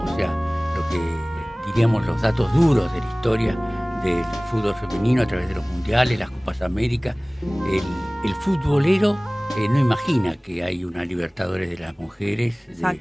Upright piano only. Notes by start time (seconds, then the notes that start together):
0.02 F#3 A#3 C#4
0.08 F5
1.75 A#3 C4 D#4
3.43 F#3 A#3 C4
3.48 F4
4.89 C4 D#4
4.93 G#4
7.42 F3
7.47 G#3 C4
7.54 D#4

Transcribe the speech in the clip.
O sea, lo que diríamos los datos duros de la historia del fútbol femenino a través de los mundiales, las Copas América. El, el futbolero eh, no imagina que hay una Libertadores de las mujeres de